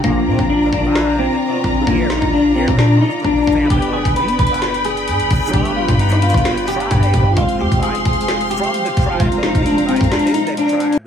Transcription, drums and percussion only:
0.04 kick loud
0.39 kick loud
0.73 kick medium
0.95 snare loud
1.64 kick medium
1.87 kick loud
2.10 snare loud
2.22 kick loud
2.68 kick loud
2.79 snare loud
3.25 kick medium
3.47 kick medium
3.70 kick loud
3.70 closed hi-hat medium
3.82 closed hi-hat medium
4.05 kick loud
4.05 closed hi-hat medium
4.16 closed hi-hat medium
4.28 closed hi-hat medium
4.39 kick medium
4.39 closed hi-hat medium
4.47 closed hi-hat medium
4.54 closed hi-hat medium
4.62 snare loud
4.62 closed hi-hat medium
4.74 closed hi-hat medium
4.85 closed hi-hat medium
4.97 closed hi-hat soft
5.08 closed hi-hat medium
5.20 closed hi-hat medium
5.31 kick medium
5.31 closed hi-hat medium
5.53 kick loud
5.53 closed hi-hat medium
5.65 closed hi-hat medium
5.88 kick loud
5.88 closed hi-hat medium
5.99 closed hi-hat medium
6.12 closed hi-hat medium
6.22 closed hi-hat medium
6.22 open hi-hat medium
6.30 closed hi-hat medium
6.34 kick loud
6.34 closed hi-hat medium
6.45 snare loud
6.45 closed hi-hat medium
6.58 closed hi-hat medium
6.68 closed hi-hat medium
6.80 closed hi-hat soft
6.91 kick medium
6.91 closed hi-hat medium
7.03 closed hi-hat medium
7.14 kick medium
7.14 closed hi-hat medium
7.37 kick loud
7.37 closed hi-hat medium
7.49 closed hi-hat medium
7.72 kick loud
7.72 closed hi-hat medium
7.83 closed hi-hat medium
7.95 closed hi-hat medium
8.05 kick medium
8.05 closed hi-hat medium
8.13 closed hi-hat medium
8.21 closed hi-hat medium
8.28 snare loud
8.28 closed hi-hat medium
8.41 closed hi-hat medium
8.51 closed hi-hat medium
8.64 closed hi-hat soft
8.74 closed hi-hat medium
8.86 closed hi-hat medium
8.97 kick medium
8.97 closed hi-hat medium
9.20 kick loud
9.20 closed hi-hat medium
9.32 closed hi-hat medium
9.43 snare loud
9.55 kick loud
9.55 closed hi-hat medium
9.66 closed hi-hat medium
9.78 closed hi-hat medium
9.89 closed hi-hat soft
9.89 open hi-hat medium
9.96 closed hi-hat medium
10.01 kick loud
10.01 closed hi-hat medium
10.12 snare loud
10.12 closed hi-hat medium
10.19 closed hi-hat medium
10.27 closed hi-hat medium
10.34 closed hi-hat medium
10.47 closed hi-hat soft
10.57 closed hi-hat medium
10.69 closed hi-hat medium
10.80 closed hi-hat medium
10.92 closed hi-hat soft

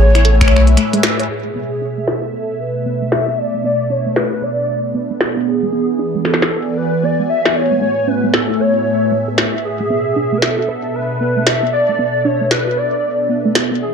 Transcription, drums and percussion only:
0.15 finger snap medium
0.15 closed hi-hat soft
0.25 closed hi-hat medium
0.41 finger snap medium
0.41 kick loud
0.41 closed hi-hat medium
0.48 finger snap medium
0.56 finger snap medium
0.67 closed hi-hat soft
0.77 finger snap medium
0.77 closed hi-hat medium
0.93 closed hi-hat medium
1.03 finger snap medium
1.03 snare loud
1.20 closed hi-hat soft
2.08 snare loud
3.12 snare loud
4.16 snare loud
5.21 snare loud
6.25 snare soft
6.34 snare medium
6.42 snare medium
7.46 snare loud
8.34 snare loud
9.38 snare loud
10.42 snare loud
11.47 snare loud
12.51 snare loud
13.55 snare loud

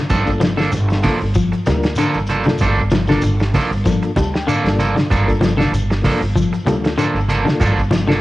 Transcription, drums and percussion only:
0.10 kick medium
0.10 closed hi-hat medium
0.10 low conga medium
0.10 shekere medium
0.26 kick medium
0.26 closed hi-hat soft
0.26 shekere soft
0.41 snare medium
0.41 closed hi-hat soft
0.41 high conga medium
0.41 shekere medium
0.58 snare medium
0.58 shekere soft
0.72 snare soft
0.72 closed hi-hat medium
0.72 shekere medium
0.90 snare medium
0.90 shekere soft
1.03 kick medium
1.03 open hi-hat medium
1.03 high conga medium
1.03 low conga medium
1.03 shekere medium
1.21 shekere soft
1.34 kick medium
1.34 closed hi-hat medium
1.34 shekere medium
1.52 closed hi-hat soft
1.52 shekere soft
1.66 snare soft
1.66 closed hi-hat medium
1.66 high conga medium
1.66 shekere medium
1.83 snare medium
1.83 closed hi-hat soft
1.83 shekere soft
1.96 closed hi-hat medium
1.96 shekere medium
2.00 snare soft
2.14 shekere soft
2.27 closed hi-hat medium
2.27 high conga medium
2.27 shekere medium
2.44 high conga medium
2.44 shekere soft
2.48 snare medium
2.58 kick medium
2.58 closed hi-hat medium
2.58 low conga medium
2.58 shekere medium
2.62 snare soft
2.75 kick medium
2.75 shekere soft
2.90 snare medium
2.90 closed hi-hat soft
2.90 high conga medium
2.90 shekere medium
3.07 snare medium
3.07 high conga medium
3.07 shekere soft
3.21 closed hi-hat medium
3.21 shekere medium
3.39 snare medium
3.39 shekere soft
3.54 kick medium
3.54 open hi-hat medium
3.54 high conga medium
3.54 low conga medium
3.54 shekere medium
3.72 shekere soft
3.86 kick medium
3.86 snare soft
3.86 closed hi-hat medium
3.86 shekere medium
4.03 closed hi-hat soft
4.03 shekere soft
4.16 kick medium
4.16 closed hi-hat soft
4.16 high conga medium
4.16 shekere medium
4.35 snare medium
4.35 shekere soft
4.49 closed hi-hat medium
4.49 shekere medium
4.66 snare medium
4.66 closed hi-hat soft
4.66 shekere soft
4.79 closed hi-hat soft
4.79 high conga medium
4.79 shekere medium
4.96 snare medium
4.96 closed hi-hat soft
4.96 high conga medium
4.96 shekere soft
5.10 kick medium
5.10 closed hi-hat medium
5.10 low conga medium
5.10 shekere medium
5.28 kick medium
5.28 closed hi-hat soft
5.28 shekere soft
5.41 snare medium
5.41 closed hi-hat soft
5.41 high conga medium
5.41 shekere medium
5.58 snare medium
5.58 high conga medium
5.58 shekere soft
5.74 closed hi-hat medium
5.74 shekere medium
5.91 snare medium
5.91 shekere soft
6.04 kick medium
6.04 open hi-hat medium
6.04 high conga medium
6.04 low conga medium
6.04 shekere medium
6.22 shekere soft
6.35 kick medium
6.35 closed hi-hat medium
6.35 high conga medium
6.35 shekere medium
6.53 closed hi-hat soft
6.53 shekere soft
6.67 closed hi-hat soft
6.67 high conga medium
6.67 shekere medium
6.84 snare medium
6.84 closed hi-hat soft
6.84 shekere soft
6.98 snare soft
6.98 closed hi-hat medium
6.98 shekere medium
7.15 shekere soft
7.28 closed hi-hat medium
7.28 high conga medium
7.28 shekere medium
7.45 snare medium
7.45 high conga medium
7.45 shekere soft
7.60 kick medium
7.60 closed hi-hat medium
7.60 low conga medium
7.60 shekere medium
7.78 kick medium
7.78 shekere soft
7.91 snare medium
7.91 closed hi-hat soft
7.91 high conga medium
7.91 shekere medium
8.08 snare medium
8.08 high conga medium
8.08 shekere soft

